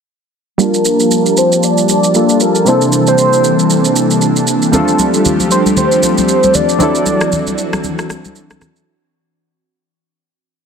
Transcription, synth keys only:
0.58 2.11 G3 medium
0.58 2.11 A#3 medium
0.58 2.12 D4 medium
0.58 2.12 F4 medium
0.62 2.13 A5 medium
2.14 2.64 G3 soft
2.14 2.65 A#3 soft
2.14 2.66 D4 soft
2.14 2.67 F4 soft
2.14 2.67 A4 medium
2.65 4.68 C3 medium
2.65 4.69 G3 medium
2.65 4.69 A#3 medium
2.65 4.70 D4 medium
2.65 4.70 E4 medium
2.69 4.71 A4 medium
4.72 6.75 G3 medium
4.72 6.76 C4 medium
4.72 6.77 D4 medium
4.72 6.77 F4 medium
4.76 6.78 A4 medium
6.78 8.82 F#3 medium
6.78 8.83 C4 medium
6.78 8.83 D4 medium
6.78 8.84 E4 medium
6.83 8.84 A4 medium

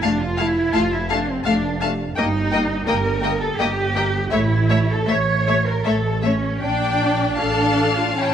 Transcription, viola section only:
0.03 0.11 A3 medium
0.38 0.46 A3 soft
0.74 0.82 A3 medium
1.10 1.18 A3 soft
1.46 1.54 A3 medium
1.83 1.91 A3 soft
2.17 2.25 A#3 medium
2.53 2.61 A#3 soft
2.87 2.95 A#3 medium
3.22 3.30 A#3 soft
3.58 3.66 A#3 soft
3.94 4.02 A#3 soft
4.31 4.39 A3 medium
4.70 4.78 A3 soft
5.07 5.15 A3 medium
5.48 5.56 A3 soft
5.85 5.93 A3 soft
6.23 6.31 A3 soft
6.62 7.34 D4 medium
7.39 8.15 D4 soft
8.17 8.34 C#4 soft

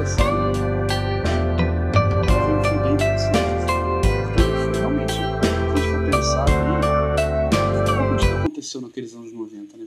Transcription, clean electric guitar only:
0.21 0.85 D5 medium
0.90 1.61 G4 medium
1.59 1.69 B4 medium
1.96 2.23 D5 medium
2.23 2.29 B4 medium
2.30 2.64 C5 medium
2.65 3.00 D5 medium
3.01 3.34 E5 medium
3.35 3.44 D5 medium
3.69 4.04 C5 medium
4.05 4.40 B4 medium
4.40 5.05 G4 medium
5.09 5.80 G4 medium
5.77 6.13 B4 medium
6.13 6.48 D5 medium
6.48 6.82 C5 medium
6.83 7.18 D5 medium
7.18 7.53 E5 medium
7.53 7.88 D5 medium
7.88 8.22 C5 medium
8.23 8.46 B4 medium

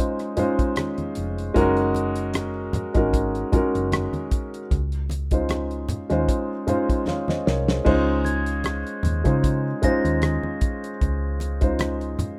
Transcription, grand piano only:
0.00 0.37 G#3 medium
0.00 0.37 C#4 medium
0.00 0.38 D#4 medium
0.00 0.38 F4 medium
0.00 0.39 C5 medium
0.37 1.17 G#3 medium
0.37 1.17 C#4 medium
0.37 1.17 D#4 medium
0.37 1.17 F4 medium
0.37 1.18 C5 medium
1.54 2.49 G#3 loud
1.54 2.49 C#4 medium
1.54 2.50 D#4 medium
1.54 2.50 F#4 loud
1.54 2.50 A#4 loud
2.94 3.34 G#3 medium
2.94 3.35 C#4 medium
2.94 3.35 D#4 medium
2.94 3.35 F#4 medium
2.94 3.36 A#4 medium
3.52 4.59 G#3 medium
3.52 4.59 C#4 medium
3.52 4.60 D#4 medium
3.52 4.60 F#4 medium
3.52 4.60 A#4 medium
5.32 5.84 G#3 medium
5.32 5.84 C#4 medium
5.32 5.84 D#4 medium
5.32 5.84 F4 medium
5.32 5.85 C5 medium
6.10 6.50 G#3 medium
6.10 6.50 C#4 medium
6.10 6.50 D#4 medium
6.10 6.50 F4 medium
6.10 6.51 C5 medium
6.67 7.47 G#3 medium
6.67 7.47 C#4 medium
6.67 7.47 D#4 medium
6.67 7.48 F4 medium
6.67 7.08 C5 medium
7.08 7.28 C#5 soft
7.08 7.28 F5 medium
7.28 7.46 C5 medium
7.28 7.46 D#5 medium
7.46 7.67 A#4 medium
7.46 7.67 C#5 medium
7.68 8.05 G#4 soft
7.68 7.85 C5 medium
7.85 8.79 G#3 medium
7.85 8.79 C#4 medium
7.85 8.80 D#4 medium
7.85 8.80 F4 medium
7.85 8.80 C5 loud
9.24 9.65 G#3 medium
9.24 9.65 C#4 medium
9.24 9.65 D#4 medium
9.24 9.65 F4 medium
9.24 9.66 C5 medium
9.82 10.89 G#3 medium
9.82 10.90 C#4 medium
9.82 10.90 D#4 medium
9.82 10.90 F4 medium
9.82 10.91 C5 medium
11.61 12.13 G#3 medium
11.61 12.13 C#4 medium
11.61 12.14 D#4 medium
11.61 12.14 F4 medium
11.61 12.14 C5 medium

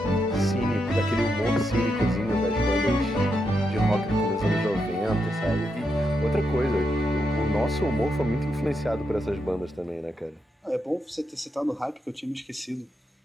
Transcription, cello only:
0.07 0.34 A3 medium
0.34 0.61 G3 loud
0.61 0.92 B3 loud
0.91 1.20 E4 loud
1.18 1.45 D4 loud
1.45 1.53 C#4 loud
1.74 2.02 B3 loud
2.01 2.29 F#3 loud
2.29 2.57 A3 loud
2.57 2.89 D4 loud
2.88 3.04 C#4 loud
3.02 3.16 A3 loud
3.17 3.31 B3 loud
3.32 3.38 A3 loud
3.47 3.77 G3 loud
3.78 3.92 F#3 loud
3.93 3.99 G3 medium
4.09 4.17 A3 medium
4.42 4.73 E3 loud
4.74 4.82 F#3 medium
5.09 5.81 E3 loud
5.81 9.40 D4 medium

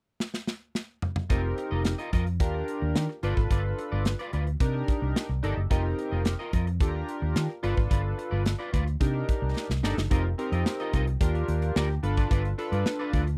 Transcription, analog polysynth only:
1.30 1.92 C4 medium
1.30 1.93 D#4 medium
1.30 1.93 G4 medium
1.30 1.93 A#4 medium
2.40 3.06 D4 medium
2.40 3.06 F4 medium
2.40 3.06 G4 medium
2.40 3.07 A#4 loud
3.23 4.11 D4 medium
3.23 4.11 F4 medium
3.23 4.11 A4 medium
3.23 4.11 B4 loud
4.60 5.27 D4 medium
4.60 5.27 D#4 medium
4.60 5.27 G4 medium
4.60 5.27 A#4 medium
5.43 5.57 D4 medium
5.43 5.57 D#4 medium
5.43 5.57 G4 medium
5.43 5.57 A4 medium
5.70 6.33 C4 medium
5.70 6.33 D#4 medium
5.70 6.33 G4 medium
5.70 6.33 A#4 medium
6.80 7.47 D4 medium
6.80 7.47 F4 medium
6.80 7.47 G4 medium
6.80 6.88 A4 medium
6.88 7.50 A#4 medium
7.63 8.51 D4 medium
7.63 8.51 F4 medium
7.63 8.51 A4 medium
7.63 8.52 B4 medium
9.00 9.67 D4 medium
9.00 9.67 D#4 medium
9.00 9.67 G4 medium
9.00 9.67 A#4 medium
9.83 9.97 D4 medium
9.83 9.97 D#4 medium
9.83 9.97 G4 medium
9.83 9.98 A4 medium
10.10 10.24 C4 medium
10.10 10.24 D#4 medium
10.10 10.25 G4 medium
10.10 10.25 A#4 medium
10.38 11.01 C4 medium
10.38 11.01 D#4 medium
10.38 11.01 G4 medium
10.38 11.01 A#4 medium
11.20 11.87 D4 medium
11.20 11.87 F4 medium
11.20 11.87 G4 medium
11.20 11.87 A#4 medium
12.03 12.47 D4 medium
12.03 12.47 F4 medium
12.03 12.48 A4 medium
12.03 12.48 B4 loud
12.58 13.21 D4 medium
12.58 13.21 F4 medium
12.58 13.21 A4 medium
12.58 13.21 B4 loud

